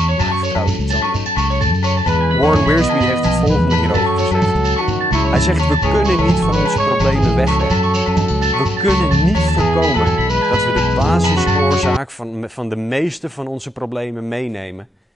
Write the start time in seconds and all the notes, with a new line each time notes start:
Already playing: E2 G#2 G#3 C#4 G#4
0.08 C#5, shekere
0.18 F#2 F#3 A5, low agogo, shekere
0.32 C#6, shekere
0.42 A4 C#5, shekere
0.55 F#2, low agogo, shekere
0.66 A4, shekere
0.79 C#2, shekere
0.90 C#4 A5, shekere
1.02 C#6, low agogo, shekere
1.14 D#4, shekere
1.26 F#4 A5, shekere
1.36 C#2 C#3 C#6, low agogo, shekere
1.50 C#5, shekere
1.60 A4 A5, shekere
1.72 F#2, shekere
1.83 F#4 C#5, low agogo, shekere
1.97 A5, shekere
2.06 E2 E3 G#3 B4, muted conga, low agogo, shekere
2.21 G#5
2.29 E4 B5, muted conga
2.42 E2 A3 B4 C#5, low agogo, shekere
2.53 E4 G#5, high conga, shekere
2.66 B1 B5, shekere
2.77 G#3 B3 B4 D#5, muted conga, shekere
2.89 G#5, low agogo, shekere
3.00 B3 B5, muted conga, shekere
3.13 B4
3.24 B1 B2 G#5, high conga, low agogo, shekere
3.46 G#3 E4 B4, high conga, shekere
3.60 E2
3.70 B3 B5, low agogo, shekere
3.83 F#3 A4 B4, shekere
3.94 F#2 F#3 A5, muted conga, low agogo, shekere
4.06 C#6
4.18 F#4 C#5, muted conga, shekere
4.31 F#2 F#3 A4, low agogo, shekere
4.42 F#4, high conga, shekere
4.54 C#2, shekere
4.65 C#4 A5, shekere
4.76 D#3 F#4 C#6, low agogo, shekere
4.88 C#4, muted conga, low conga, shekere
5.01 A5
5.11 C#2 C#3 E4 C#6, low conga, low agogo, shekere
5.16 C#3
5.25 C#5, shekere
5.34 E3 A5, high conga, shekere
5.48 D#2
5.59 D#3 C#5, low agogo, shekere
5.72 A5
5.82 C#2 C#3 E3 G#4 C#5, muted conga, low agogo, shekere
5.95 G#5
6.05 E4 C#6, shekere
6.11 G#3 B4
6.17 C#2 A4 C#5, low agogo, shekere
6.23 F#3
6.29 E4 G#5, high conga, shekere
6.42 G#1 C#6
6.53 G#3 B4 C#5, muted conga, shekere
6.57 G#3
6.65 G#5, low agogo, shekere
6.76 G#3 C#4 C#5 C#6, muted conga, shekere
6.90 C#5
7.00 G#1 G#2, muted clean electric guitar stroke, high conga, low agogo, shekere
7.12 E3 G#4, shekere
7.22 E4, high conga, shekere
7.36 C#2
7.47 F#3 C#4 A4 C#6, low agogo, shekere
7.60 C#5, shekere
7.70 F#2 F#3 A5, low agogo, shekere
7.83 C#6, shekere
7.94 F#4 C#5, muted conga, shekere
8.06 F#2, low agogo, shekere
8.15 D#4, high conga, shekere
8.28 C#2 F#4, shekere
8.40 C#4 A5, muted conga, shekere
8.54 C#6, low agogo, shekere
8.64 F#4, muted conga, shekere
8.77 A5, shekere
8.87 C#2 C#3 C#6, low agogo, shekere
9.01 C#5
9.11 C#2 A4 A5, high conga, shekere
9.25 shekere
9.35 D#2 F#4 C#5, low agogo, shekere
9.48 A5, shekere
9.58 E2 E3 G#4, muted clean electric guitar stroke, low agogo, shekere
9.71 G#5
9.82 E4 B5, shekere
9.94 E2 F#3 A4 B4, low agogo
10.05 E4 G#5, shekere
10.18 B1 B5, shekere
10.29 G#3 B4, shekere
10.41 G#5, low agogo, shekere
10.53 B3 B5, shekere
10.66 B4
10.76 B1 B2 G#5, low agogo, shekere
10.90 shekere
10.99 E3 E4 G#4, shekere
11.12 F2
11.23 B3 B5, low agogo, shekere
11.36 C#3 F#4 B4, shekere
11.46 F#2 F#3 A5, low agogo, shekere
11.59 C#6
11.71 C#4 C#5, shekere
11.83 F#2 C#3 F#4, low agogo, shekere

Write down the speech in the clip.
maar hij vertrouwde iets anders. Warren Wiersbe heeft het volgende hierover gezegd. Hij zegt: We kunnen niet van onze problemen wegrennen. We kunnen niet voorkomen dat we de basisoorzaak van, van de meeste van onze problemen meenemen.